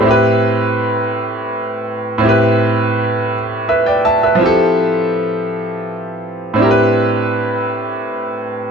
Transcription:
\new Staff \with { instrumentName = "Grand piano" } { \time 6/8 \key a \minor \tempo 4. = 55 << { c''16 r2 r8. | r2 <b' e''>16 <d'' g''>16 <e'' a''>16 <b' e''>16~ | <b' e''>16 r2 r8. | r2. | } \\ { <a, c' e' g' b'>2. | <a, c' e' g' b'>2. | <f c' e' g' a'>2. | <a, c' d' e' g' bes' b'>2. | } >> }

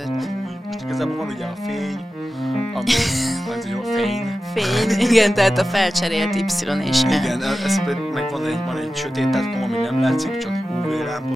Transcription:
\new Staff \with { instrumentName = "Cello" } { \clef bass \time 3/4 \key c \minor \tempo 4 = 80 c16 g16 f16 aes16 c16 ees16 aes16 f16 aes16 g16 f16 ees16 | c16 aes16 g16 bes16 c16 f16 bes16 g16 bes16 aes16 g16 f16 | b,16 g16 f16 aes16 b,16 f16 aes16 f16 aes16 g16 f16 g16 | c16 g16 f16 aes16 g16 f16 ees16 d16 ees16 f16 ees16 d16 |
\key aes \lydian c16 aes16 g16 bes16 c16 ees16 bes16 g16 f16 ees16 d16 c16 | }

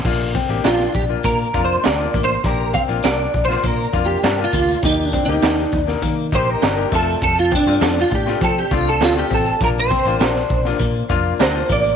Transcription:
<<
  \new Staff \with { instrumentName = "Clean electric guitar" } { \time 4/4 \key bes \major \tempo 4 = 100 r4 f'8 g'8 \tuplet 3/2 { bes'4 c''8 d''4 c''8 } | bes'8 f''8 \tuplet 3/2 { d''4 c''8 bes'4 g'8~ g'8 f'4 } | \tuplet 3/2 { ees'8 d'8 ees'8~ } ees'8. r8. c''16 bes'8. a'8 | a'16 f'16 d'8. f'16 g'8 a'16 g'16 f'16 a'16 f'16 g'16 a'8 |
bes'16 c''4. r4 r16 c''8 d''8 | }
  \new Staff \with { instrumentName = "Clean electric guitar" } { \time 4/4 \key bes \major r4 <d' f' bes'>8 r4. <d' f' bes'>8 r8 | r4 <d' f' bes'>8 r4. <d' f' bes'>8 r8 | r4 <ees' g' bes'>8 r4. <ees' g' bes'>8 r8 | r4 <c' f' a'>8 r4. <c' f' a'>8 r8 |
r4 <d' f' bes'>8 r4. <d' f' bes'>8 r8 | }
  \new Staff \with { instrumentName = "Grand piano" } { \time 4/4 \key bes \major <bes d' f'>8 r16 <bes d' g'>8 r8 <bes d' f'>8 r16 <bes d' f'>8 r16 <bes d' f'>8 r16 | <bes d' g'>8 r16 <bes d' f'>8 r8 <bes d' f'>8 r16 <bes d' f'>8 r16 <bes d' f'>8 r16 | <bes ees' g'>8 r16 <bes ees' g'>8 r8 <bes ees' bes'>8 r16 <bes ees' g'>8 r16 <bes ees' g'>16 <a c' f'>8~ | <a c' f'>8 r16 <a c' f'>8 r8 <a c' f'>8 r16 <a c' d'>8 r16 <a c' f'>8 r16 |
<bes d' f'>8 r16 <bes d' f'>8 r8 <bes d' f'>8 r16 <bes d' f'>8 r16 <bes d' f'>8 r16 | }
  \new Staff \with { instrumentName = "Clean electric guitar" } { \time 4/4 \key bes \major r8 c'8 d'4 bes8 f'8 d'8 bes8 | r8 c'8 d'4 bes8 f'8 d'8 bes8 | r8 c'8 d'4 bes8 ees'8 d'8 a8 | r8 c'8 d'4 c'8 f'8 d'8 c'8 |
r8 c'8 d'4 bes8 f'8 d'8 bes8 | }
  \new Staff \with { instrumentName = "Fingered electric bass" } { \clef bass \time 4/4 \key bes \major bes,,8. a,,16 bes,,8 bes,,8 bes,8 f,8 d,8 a,,8 | bes,,8. bes,,16 c,8 bes,,8 bes,8 f,8 g,8 d,8 | ees,8. d,16 ees,8 ees,8 ees8 bes,,8 g,,8 f,8 | f,8. g,16 f,8 a,8 f8 c,8 d,8 a,,8 |
bes,,8. a,,16 bes,,8 bes,,8 bes,8 f,8 d,8 a,,8 | }
  \new DrumStaff \with { instrumentName = "Drums" } \drummode { \time 4/4 <cymc bd>8 <hh bd>16 hh16 <hh sn>16 sn16 <hh bd>8 <hh bd>8 <hh bd>8 <hh sn>8 <hh bd>8 | <hh bd>8 <hh bd>16 hh16 <hh sn>8 <hh bd>16 sn16 <hh bd>8 <hh bd>8 <hh sn>8 <hh bd>16 hh16 | <hh bd>8 <hh bd>8 <hh sn>16 sn16 <hh bd>16 sn16 <hh bd>8 <hh bd>8 <hh sn>8 <hho bd>8 | <hh bd>8 <hh bd>8 <hh sn>16 sn16 <hh bd>16 sn16 <hh bd>8 <hh bd>8 <hh sn>8 <hho bd>16 hh16 |
<hh bd>8 <hh bd>16 hh16 <hh sn>16 sn16 <hh bd>16 sn16 <hh bd>8 <hh bd>8 <hh sn>8 <hh bd>16 hh16 | }
>>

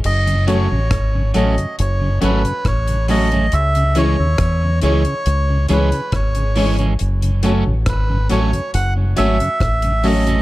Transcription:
<<
  \new Staff \with { instrumentName = "Melodica" } { \time 4/4 \key fis \dorian \tempo 4 = 69 dis''8 cis''4 dis''8 cis''8 b'8 cis''8 dis''8 | e''8 cis''4 cis''4 b'8 cis''8. r16 | r4 b'8 cis''8 fis''8 e''4 dis''8 | }
  \new Staff \with { instrumentName = "Upright piano" } { \time 4/4 \key fis \dorian r8 <cis' fis' a' cis''>16 r8. <cis' fis' a' cis''>16 r8. <cis' fis' a' cis''>16 r8. <cis' fis' a' cis''>16 r16 | r8 <cis' e' gis' cis''>16 r8. <cis' e' gis' cis''>16 r8. <cis' e' gis' cis''>16 r8 <gis' cis''>16 <cis' e' gis' cis''>16 r16 | r8 <cis' fis' a' cis''>16 r8. <cis' fis' a' cis''>16 r8. <cis' fis' a' cis''>16 r8. <cis' fis' a' cis''>16 r16 | }
  \new Staff \with { instrumentName = "Clean electric guitar" } { \time 4/4 \key fis \dorian r8 <fis a cis'>16 r8. <fis a cis'>16 r8. <fis a cis'>16 r8. <fis a cis'>16 <fis a cis'>16 | r8 <e gis cis'>16 r8. <e gis cis'>16 r8. <e gis cis'>16 r8. <e gis cis'>16 <e gis cis'>16 | r8 <fis a cis'>16 r8. <fis a cis'>16 r8. <fis a cis'>16 r8. <fis a cis'>16 <fis a cis'>16 | }
  \new Staff \with { instrumentName = "Tonewheel organ" } { \clef bass \time 4/4 \key fis \dorian << { r8 <fis a cis'>8 r8 <fis a cis'>8 r8 <fis a cis'>8 r8 <fis a cis'>8 | r8 <e gis cis'>8 r8 <e gis cis'>8 r8 <e gis cis'>8 r8 <e gis cis'>8 | r8 <fis a cis'>8 r8 <fis a cis'>8 r8 <fis a cis'>8 r8 <fis a cis'>8 | } \\ { r16 <fis, cis>16 r16 <fis, cis>16 r16 <fis, cis>16 r16 <fis, cis>16 r16 <fis, cis>16 r16 <fis, cis>16 r16 <fis, cis>16 r16 <fis, cis>16 | r16 cis16 r16 cis16 r16 cis16 r16 cis16 r16 cis16 r16 cis16 r16 cis16 r16 cis16 | r16 <fis, cis>16 r16 <fis, cis>16 r16 <fis, cis>16 r16 <fis, cis>16 r16 <fis, cis>16 r16 <fis, cis>16 r16 <fis, cis>16 r16 <fis, cis>16 | } >> }
  \new Staff \with { instrumentName = "Fingered electric bass" } { \clef bass \time 4/4 \key fis \dorian fis,,8. a,,16 gis,,8 a,,16 r16 fis,,8 gis,,16 r16 a,,4 | cis,8. dis,16 e,8 cis,16 r16 cis,8 cis,16 r16 gis,,4 | fis,,8. a,,16 gis,,8 a,,16 r16 fis,,8 gis,,16 r16 a,,4 | }
  \new DrumStaff \with { instrumentName = "Drums" } \drummode { \time 4/4 cymc16 hh16 hh8 <hh bd ss>8 hh16 hh16 hh8 hh16 hh16 <hh bd ss>16 hh16 hho16 hh16 | hh16 hh16 hh8 <hh bd ss>8 hh16 hh16 hh8 hh16 hh16 <hh bd ss>16 hh16 hho16 hh16 | hh16 hh16 hh8 <hh bd ss>8 hh16 hh16 hh8 hh16 hh16 <hh bd ss>16 hh16 hho16 hh16 | }
>>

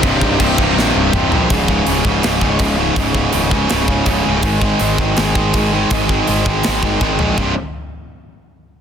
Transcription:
<<
  \new Staff \with { instrumentName = "Analog synth pad" } { \time 4/4 \key des \lydian \tempo 4 = 163 <ees' g' c'' g''>1 | r1 | r1 | r1 |
r1 | r1 | }
  \new Staff \with { instrumentName = "Distorted electric guitar" } { \clef bass \time 4/4 \key des \lydian <c, g, c g ees'>4. <c, g, c g ees'>2~ <c, g, c g ees'>8 | r1 | r1 | r1 |
r1 | r1 | }
  \new Staff \with { instrumentName = "Distorted electric guitar" } { \clef bass \time 4/4 \key des \lydian <c, g, c>4 <c, g, c>8 <c, g, c>8 <c, g, c>4 <c, g, c>8 <c, g, c>8 | <des, aes, des>8 <des, aes, des>8 <des, aes, des>8 <des, aes, des>8 <des, aes, des>8 <des, aes, des>8 <des, aes, des>8 <des, aes, des>8 | <des, aes, des>8 <des, aes, des>8 <des, aes, des>8 <des, aes, des>8 <des, aes, des>8 <des, aes, des>8 <des, aes, des>8 <des, aes, des>8 | <aes, ees aes>8 <aes, ees aes>8 <aes, ees aes>8 <aes, ees aes>8 <aes, ees aes>8 <aes, ees aes>8 <aes, ees aes>8 <aes, ees aes>8 |
<aes, ees aes>8 <aes, ees aes>8 <aes, ees aes>8 <aes, ees aes>8 <aes, ees aes>8 <aes, ees aes>8 <aes, ees aes>8 <aes, ees aes>8 | <c, g, c>8 r2. r8 | }
  \new Staff \with { instrumentName = "Distorted electric guitar" } { \clef bass \time 4/4 \key des \lydian <c, g, c>4 <c, g, c>8 <c, g, c>8 <c, g, c>4 <c, g, c>8 <c, g, c>8 | <des, aes, des>8 <des, aes, des>8 <des, aes, des>8 <des, aes, des>8 <des, aes, des>8 <des, aes, des>8 <des, aes, des>8 <des, aes, des>8 | <des, aes, des>8 <des, aes, des>8 <des, aes, des>8 <des, aes, des>8 <des, aes, des>8 <des, aes, des>8 <des, aes, des>8 <des, aes, des>8 | <aes, ees aes>8 <aes, ees aes>8 <aes, ees aes>8 <aes, ees aes>8 <aes, ees aes>8 <aes, ees aes>8 <aes, ees aes>8 <aes, ees aes>8 |
<aes, ees aes>8 <aes, ees aes>8 <aes, ees aes>8 <aes, ees aes>8 <aes, ees aes>8 <aes, ees aes>8 <aes, ees aes>8 <aes, ees aes>8 | <c, g, c>8 r2. r8 | }
  \new Staff \with { instrumentName = "Picked electric bass" } { \clef bass \time 4/4 \key des \lydian c,,8 c,,8 c,,8 c,,8 bes,,8 c,,8 c,,8 bes,,8 | des,,4 des,,8 des,,8 des,,8 des,,8 des,,4 | des,,4 des,,8 des,,8 des,,4 des,,8 des,,8 | aes,,4 aes,,8 aes,,8 aes,,8 aes,,8 aes,,4 |
aes,,4 aes,,8 aes,,8 aes,,4 aes,,8 bes,,8 | c,,8 r2. r8 | }
  \new DrumStaff \with { instrumentName = "Drums" } \drummode { \time 4/4 <cymc bd>8 bd8 <cymc bd>8 bd8 sn4 <bd toml>8 tomfh8 | <hho bd>8 bd8 hho8 bd8 <hho sn>8 bd8 <hho bd>4 | <hho bd>8 bd8 hho8 bd8 <hho sn>8 bd8 <hho bd>4 | <hho bd>8 bd8 hho8 bd8 <hho sn>8 bd8 <hho bd>4 |
<hho bd>8 bd8 hho8 bd8 <hho sn>8 bd8 bd8 tomfh8 | bd4 r4 r4 r4 | }
>>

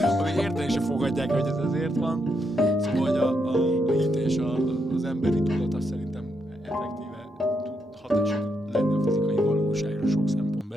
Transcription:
<<
  \new Staff \with { instrumentName = "Felt piano" } { \time 4/4 \key aes \lydian \tempo 4 = 92 << { r1 | r1 | r2 <ees'' aes'' c'''>2 | r1 | } \\ { f''2 d''8 r4. | ees''8. d''16 c''8 bes'8 aes'4 g'4 | f'2. ees''4 | d''4 c''8 bes'8 aes'2 | } >> }
  \new Staff \with { instrumentName = "Felt piano" } { \clef bass \time 4/4 \key aes \lydian g,8 <f d'>8 <bes d'>8 <f d'>8 d8 <f d'>8 <bes d'>8 <f d'>8 | aes,8 <f c'>8 c'8 <f c'>8 ees8 <f c'>8 c'8 <f c'>8 | <f, ees aes c'>1 | aes,4 <ees aes c'>4 ees4 <ees aes c'>4 | }
>>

